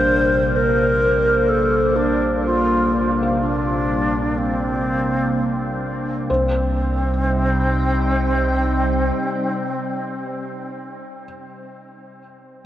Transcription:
Already playing: sub bass A#1, ambient pad A#2 A#3 D4 C5 F5, synth drone C3 G3, felt piano G3, alto flute C5
0.56 alto flute A#4
1.49 alto flute A4
1.96 alto flute D4
2.46 alto flute F4
3.22 felt piano F5
3.40 alto flute D4
4.38 alto flute C4
6.30 sub bass C2, ambient pad C3, alto flute C4, felt piano C5
6.34 synth drone C3 G3
6.45 ambient pad G3
6.60 ambient pad D#4
6.76 ambient pad C5
6.91 ambient pad G5

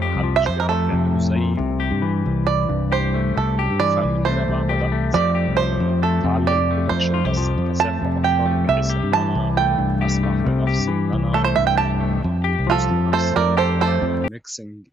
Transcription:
Already playing: fingered electric bass F2, clean electric guitar F2 C4
0.02 clean electric guitar G4
0.15 fingered electric bass C2
0.23 clean electric guitar F3
0.36 five-string banjo E5
0.46 fingered electric bass F2, five-string banjo C5
0.60 five-string banjo A#4
0.69 clean electric guitar A3, five-string banjo A4
0.90 fingered electric bass F2, clean electric guitar C3
1.13 clean electric guitar A2
1.36 clean electric guitar A#2
1.57 fingered electric bass C2, clean electric guitar C3
1.80 clean electric guitar G4
1.91 fingered electric bass G2
2.02 clean electric guitar E3
2.26 fingered electric bass C2
2.47 five-string banjo D5, muted clean electric guitar stroke
2.69 fingered electric bass C2, clean electric guitar G2
2.92 clean electric guitar G4, five-string banjo C5
3.14 clean electric guitar A3
3.36 fingered electric bass C2, five-string banjo A4, muted clean electric guitar stroke
3.59 clean electric guitar G4
3.70 fingered electric bass G2
3.80 clean electric guitar E3, five-string banjo D5
4.03 fingered electric bass C2
4.25 clean electric guitar A3, five-string banjo C5
4.48 fingered electric bass C2
4.69 clean electric guitar G4
4.92 clean electric guitar A3
5.13 clean electric guitar F2 F3 A3 C4 G4, fingered electric bass F2, five-string banjo D5
5.35 clean electric guitar G4
5.47 fingered electric bass C2
5.57 clean electric guitar F3, five-string banjo C5
5.80 fingered electric bass F2
6.02 clean electric guitar A3, five-string banjo A4
6.24 fingered electric bass F2, clean electric guitar C3
6.47 clean electric guitar G4, five-string banjo D5
6.71 clean electric guitar A3
6.89 fingered electric bass F2, clean electric guitar F2, five-string banjo C5
7.14 clean electric guitar F4
7.24 fingered electric bass C2, clean electric guitar G4
7.37 clean electric guitar F3
7.58 fingered electric bass F2
7.80 clean electric guitar A3, five-string banjo A5
8.02 fingered electric bass F2, clean electric guitar C3
8.24 clean electric guitar G4, five-string banjo G5
8.46 clean electric guitar A3
8.67 fingered electric bass C2, clean electric guitar C3, five-string banjo E5
8.90 clean electric guitar G4
9.03 fingered electric bass G2
9.12 clean electric guitar E3, five-string banjo A5
9.35 fingered electric bass C2
9.57 clean electric guitar A3, five-string banjo G5
9.78 fingered electric bass C2, clean electric guitar G2
10.01 clean electric guitar G4
10.23 clean electric guitar A3
10.44 fingered electric bass C2, clean electric guitar C3
10.67 clean electric guitar G4
10.79 fingered electric bass G2
10.87 clean electric guitar E3
11.13 fingered electric bass C2
11.33 clean electric guitar A3, five-string banjo A4
11.44 five-string banjo C5
11.55 fingered electric bass C2, clean electric guitar G2, five-string banjo E5
11.67 five-string banjo G5
11.77 clean electric guitar G4, five-string banjo A5
12.00 clean electric guitar A3
12.22 fingered electric bass F2, muted clean electric guitar stroke
12.44 clean electric guitar G4
12.59 fingered electric bass C2
12.67 clean electric guitar F3, five-string banjo F4
12.71 five-string banjo A4
12.90 fingered electric bass F2
13.12 clean electric guitar A3, five-string banjo A4 C5
13.34 fingered electric bass F2, five-string banjo A#4 D5, muted clean electric guitar stroke
13.57 clean electric guitar G4, five-string banjo A4 C5
13.80 clean electric guitar A3, five-string banjo A4 C5
14.02 clean electric guitar F2, fingered electric bass F2
14.24 clean electric guitar G4

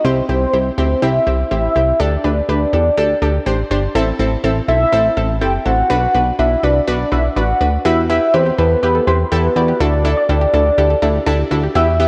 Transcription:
0.05 analog synth bass C2, synth pluck C4 E4 G4, soft synth lead C5
0.29 analog synth bass C2, synth pluck C4 E4 G4
0.53 analog synth bass C2, synth pluck C4 E4 G4
0.78 analog synth bass D2, synth pluck C4 E4 G4
1.02 analog synth bass C2, synth pluck C4 E4 G4, soft synth lead E5
1.27 analog synth bass C2, synth pluck C4 E4 G4
1.51 analog synth bass A1, synth pluck C4 E4 G4, soft synth lead E5
1.76 analog synth bass C2, synth pluck C4 E4 G4
2.00 analog synth bass D2, synth pluck D4 G4 A4, soft synth lead D5
2.24 analog synth bass D2, synth pluck D4 G4 B4
2.49 analog synth bass D2, synth pluck D4 G4 B4, soft synth lead D5
2.73 analog synth bass E2, synth pluck D4 G4 A4
2.97 analog synth bass D2, synth pluck D4 G4 A4
3.22 analog synth bass D2, synth pluck D4 G4 A4
3.46 analog synth bass A1, synth pluck D4 G4 C5
3.71 analog synth bass G1, synth pluck D4 G4 C5
3.95 analog synth bass A1, synth pluck C4 E4 A4
4.19 analog synth bass A1, synth pluck C4 E4 A4
4.44 analog synth bass A1, synth pluck C4 E4 A4
4.68 analog synth bass B1, synth pluck C4 E4 A4, soft synth lead E5
4.92 analog synth bass A1, synth pluck C4 E4 A4
5.17 analog synth bass A1, synth pluck C4 E4 A4
5.41 analog synth bass F#1, synth pluck C4 E4 A4, soft synth lead G5
5.66 analog synth bass A1, synth pluck C4 E4 A4, soft synth lead F#5
5.90 analog synth bass B1, synth pluck D4 F#4 B4
6.14 analog synth bass B1, synth pluck D4 F#4 B4
6.39 analog synth bass B1, synth pluck D4 F#4 B4, soft synth lead E5
6.63 analog synth bass C2, synth pluck D4 F#4 B4, soft synth lead D5
6.87 analog synth bass B1, synth pluck D4 F#4 B4, soft synth lead D5
7.12 analog synth bass B1, synth pluck D4 F#4 B4, soft synth lead E5
7.36 analog synth bass A1, synth pluck D4 F#4 B4, soft synth lead F#5
7.61 analog synth bass D2, synth pluck D4 F#4 B4
7.85 analog synth bass E2, synth pluck E4 G4 B4, synth arpeggio sound F#4, soft synth lead E5
8.09 synth arpeggio sound E4, synth pluck E4 G4 B4, soft synth lead E5
8.34 analog synth bass E2, synth pluck E4 G4 B4, synth arpeggio sound G4, soft synth lead C5
8.46 synth arpeggio sound G4
8.58 analog synth bass E2, synth pluck E4 G4 B4, synth arpeggio sound A4, soft synth lead B4
8.82 analog synth bass E2, synth pluck E4 G4 B4, synth arpeggio sound G4, soft synth lead B4
8.95 synth arpeggio sound A4
9.07 analog synth bass E2, synth pluck E4 G4 B4, synth arpeggio sound G4, soft synth lead C5
9.32 analog synth bass E2, synth pluck E4 G4 A4, synth arpeggio sound G4, soft synth lead B4
9.56 analog synth bass E2, synth pluck E4 G4 D5, synth arpeggio sound F#4, soft synth lead B4
9.68 synth arpeggio sound G4
9.80 analog synth bass D2, synth pluck D4 E4 A4, synth arpeggio sound F#4, soft synth lead D5
10.05 synth pluck D4 E4 A4, synth arpeggio sound E4
10.17 soft synth lead D5
10.29 analog synth bass D2, synth pluck D4 E4 A4, synth arpeggio sound G4, soft synth lead D5
10.41 synth arpeggio sound G4
10.54 analog synth bass D2, synth pluck D4 E4 A4, synth arpeggio sound A4
10.78 analog synth bass D2, synth pluck D4 E4 A4, synth arpeggio sound G4
10.90 synth arpeggio sound A4
11.02 analog synth bass D2, synth pluck D4 E4 A4, synth arpeggio sound G4
11.26 analog synth bass D2, synth pluck D4 E4 A4, synth arpeggio sound G4
11.51 analog synth bass D2, synth pluck D4 E4 A4, synth arpeggio sound F#4
11.63 synth arpeggio sound G4
11.75 analog synth bass E2, synth pluck B3 E4 G4, synth arpeggio sound F#4, soft synth lead E5
12.00 synth pluck B3 E4 G4, synth arpeggio sound E4, soft synth lead E5

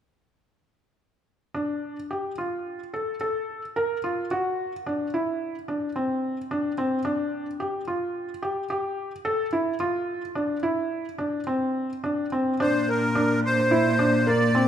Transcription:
1.54 felt piano D4
2.11 felt piano G4
2.38 felt piano F4
2.94 felt piano A4
3.21 felt piano A4
3.76 felt piano A#4
4.04 felt piano F4
4.31 felt piano F#4
4.86 felt piano D4
5.14 felt piano E4
5.68 felt piano D4
5.96 felt piano C4
6.51 felt piano D4
6.78 felt piano C4
7.05 felt piano D4
7.60 felt piano G4
7.88 felt piano F4
8.42 felt piano G4
8.70 felt piano G4
9.25 felt piano A4
9.53 felt piano E4
9.80 felt piano F4
10.35 felt piano D4
10.63 felt piano E4
11.18 felt piano D4
11.47 felt piano C4
12.04 felt piano D4
12.32 felt piano C4
12.60 cello A#2, felt piano D4, accordion C5
12.89 accordion A#4
13.15 felt piano D4
13.45 accordion C5
13.71 felt piano E4
13.99 felt piano D4
14.27 felt piano A#3, accordion D5
14.55 felt piano C4

